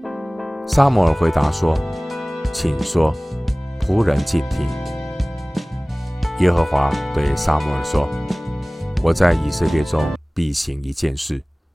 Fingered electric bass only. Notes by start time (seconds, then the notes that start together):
0.73 G1
1.26 muted fingered electric bass stroke
1.42 F#1
1.76 G1
2.45 muted fingered electric bass stroke
2.63 G1
2.97 B1
3.31 B1
3.48 C2
3.82 C2
4.51 B1
5.20 B1
5.55 muted fingered electric bass stroke
5.71 C2
5.89 B1
6.75 muted fingered electric bass stroke
6.92 B1
7.26 A1
7.95 muted fingered electric bass stroke
8.12 B1
8.29 muted fingered electric bass stroke
8.47 B1
8.81 G1
8.98 A1
9.32 A1
10.01 A1